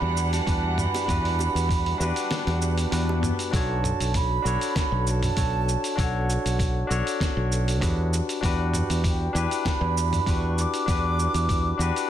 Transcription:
Already playing: E3 G3 D4 F#4 G4 B4 F#5 B5
0.02 E2
0.17 cabasa
0.32 A5, open hi-hat, high bongo, cabasa
0.46 E2 D4 F#4 G4 B4, kick, open hi-hat, cabasa
0.78 B5, mid tom, cabasa
0.94 open hi-hat, high bongo, cabasa
1.06 E2 D4 F#4 G4, kick, mid tom, open hi-hat, cabasa
1.10 B4
1.25 open hi-hat
1.39 high bongo, cabasa
1.55 E2, open hi-hat, cabasa
1.69 kick, open hi-hat, cabasa
1.86 open hi-hat
1.98 E2 D4 F#4 G4, high bongo, cabasa
2.03 B4
2.16 open hi-hat, cabasa
2.30 snare, open hi-hat, swell, cabasa
2.47 E2, open hi-hat, high bongo
2.62 cabasa
2.78 open hi-hat, cabasa
2.91 E2 D4 F#4 G4 B4, open hi-hat, cabasa
3.09 high bongo
3.23 mid tom, cabasa
3.39 open hi-hat, cabasa
3.51 B1 D4 F#4 A4 A5, kick, open hi-hat, cabasa
3.56 C#5
3.84 mid tom, cabasa
4.00 B1, open hi-hat, cabasa
4.14 B5, kick, open hi-hat, cabasa
4.42 B1 D4 F#4 A4, cabasa
4.47 C#5
4.61 open hi-hat, cabasa
4.76 B5, kick, snare, open hi-hat, cabasa
4.92 B1
5.07 A5, cabasa
5.23 mid tom, open hi-hat, cabasa
5.36 B1 D4 F#4 A4 C#5, kick, open hi-hat, cabasa
5.69 cabasa
5.84 open hi-hat, cabasa
5.96 B1 D4 F#4 A4, kick, open hi-hat, cabasa
6.00 C#5 F#5
6.30 cabasa
6.45 B1, open hi-hat, cabasa
6.59 kick, open hi-hat, cabasa
6.87 B1 D4 F#4 A4, cabasa
6.92 C#5
7.07 open hi-hat, cabasa
7.20 kick, snare, open hi-hat, cabasa
7.37 B1
7.52 cabasa
7.68 open hi-hat, cabasa
7.81 E2 D4 F#4 G4 B4, kick, mid tom, open hi-hat, cabasa
8.14 cabasa
8.29 open hi-hat, cabasa
8.41 E2 D4 F#4 G4, kick, open hi-hat, cabasa
8.45 B4
8.74 mid tom, cabasa
8.90 E2, open hi-hat, cabasa
9.04 G5, kick, open hi-hat, cabasa
9.33 E2 D4 E4 G4, cabasa
9.38 B4
9.51 open hi-hat, cabasa
9.65 B5, kick, snare, open hi-hat, cabasa
9.81 E2
9.98 cabasa
10.13 mid tom, open hi-hat, cabasa
10.26 E2 D4 F#4 G4 B4 C#6, kick, open hi-hat, cabasa
10.58 D6, cabasa
10.74 open hi-hat, cabasa
10.86 E2 D4 F#4 G4, kick, open hi-hat, cabasa
10.90 B4
11.19 cabasa
11.34 E2, open hi-hat, cabasa
11.49 kick, open hi-hat, cabasa
11.77 E2 D4 F#4 G4, cabasa
11.82 B4
11.96 open hi-hat, cabasa

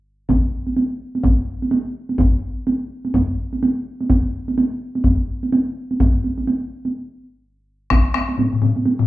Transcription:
0.29 taiko, taiko high
0.67 taiko high
0.76 taiko high
1.15 taiko high
1.24 taiko, taiko high
1.62 taiko high
1.71 taiko high
2.09 taiko high
2.19 taiko, taiko high
2.67 taiko high
3.05 taiko high
3.14 taiko, taiko high
3.53 taiko high
3.63 taiko high
4.01 taiko high
4.10 taiko, taiko high
4.48 taiko high
4.58 taiko high
4.95 taiko high
5.04 taiko, taiko high
5.43 taiko high
5.52 taiko high
5.91 taiko high
6.00 taiko, taiko high
6.24 taiko high
6.38 taiko high
6.47 taiko high
6.85 taiko high
7.90 taiko rim, taiko, taiko high
8.14 taiko rim, taiko high
8.29 taiko high
8.38 taiko low-mid, taiko high
8.52 taiko low-mid
8.62 taiko low-mid, taiko high
8.76 taiko high
8.86 taiko high
8.99 taiko low-mid

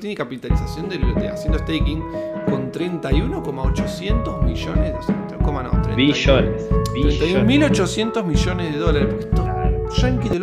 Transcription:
0.50 E3 G#4, kick, closed hi-hat
0.83 G#4, closed hi-hat
1.03 B4, kick
1.15 D#5, snare, closed hi-hat
1.48 G#4 C#5, kick, closed hi-hat
1.81 E4, kick, closed hi-hat
2.01 B4
2.14 D#5, closed hi-hat
2.34 B4, snare
2.46 G#4, snare, closed hi-hat
2.79 E4 G#4, closed hi-hat
3.12 E3 G#4, kick, closed hi-hat
3.44 G#4, closed hi-hat
3.64 B4, kick
3.77 D#5, snare, closed hi-hat
4.10 G#4 C#5, kick, closed hi-hat
4.42 E4, kick, closed hi-hat
4.62 B4
4.75 D#5, kick, closed hi-hat
4.94 B4
5.07 G#4, snare, closed hi-hat
5.40 E4 F#4, kick, closed hi-hat
5.73 A1 A3 A4, kick, closed hi-hat
6.06 A4, closed hi-hat
6.25 A1 B4, kick
6.39 C#5, snare, closed hi-hat
6.71 A1 A4 C#5, kick, closed hi-hat
7.03 F#4, kick, closed hi-hat
7.23 B4
7.36 B1 C#5, closed hi-hat
7.57 B4, snare
7.70 A4, snare, closed hi-hat
8.02 F#4 A4, closed hi-hat
8.34 A1 A3 A4, kick, closed hi-hat
8.68 A4, closed hi-hat
8.87 A1 G#4, kick
9.00 C#5, snare, closed hi-hat
9.32 A1 F#4 A4, kick, closed hi-hat
9.65 F#4, kick, closed hi-hat
9.85 A4
9.98 B1 C#5, kick, closed hi-hat
10.17 G#4, snare

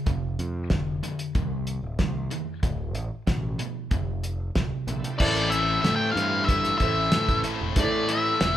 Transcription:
0.06 F1 F2 C3, kick, closed hi-hat
0.39 F2, closed hi-hat
0.70 F1 F2 D3, kick, snare, closed hi-hat
1.03 F2 D3, closed hi-hat
1.19 closed hi-hat
1.35 C2 F2 D#3, kick, closed hi-hat
1.67 closed hi-hat
1.83 D1
1.99 C2 F2 D#3, kick, snare, closed hi-hat
2.30 F2 D#3, closed hi-hat
2.63 D1 D2 A2, kick, closed hi-hat
2.95 A1, closed hi-hat
3.27 A1 D2 B2, kick, snare, closed hi-hat
3.59 D2 B2, closed hi-hat
3.91 F1 D2 C3, kick, closed hi-hat
4.24 closed hi-hat
4.55 D1 D2 C3, kick, snare, closed hi-hat
4.87 A#1 D2 C3 A3 B3, closed hi-hat
4.93 C4 D4
5.00 E4 F4
5.04 G4, closed hi-hat
5.08 A4 B4
5.13 C5 D5
5.18 A1 A2 E3 A3 C4 E4 A4 C5 D5 E5, kick, crash
5.36 closed hi-hat
5.50 A2 E3 A3 E5, closed hi-hat
5.82 A2 E3 A3 E5, snare, closed hi-hat
5.96 G5
6.12 F5
6.16 G2 A2 E3 A3, closed hi-hat
6.45 A2 E3 E5, kick, closed hi-hat
6.49 A3
6.65 snare, closed hi-hat
6.78 A1 A2 E3 A3 E4 A4 C5 E5, kick, closed hi-hat
7.12 A2 E3 A3, snare, closed hi-hat
7.28 A1, kick, closed hi-hat
7.44 A2 E3 A3, closed hi-hat
7.61 E1
7.76 A2 E3 A3 C4 E4 A4 C5 D5 E5, kick, closed hi-hat
8.08 A2 E3 A3 E5, closed hi-hat
8.41 E1 A2 E3 A3, snare, closed hi-hat

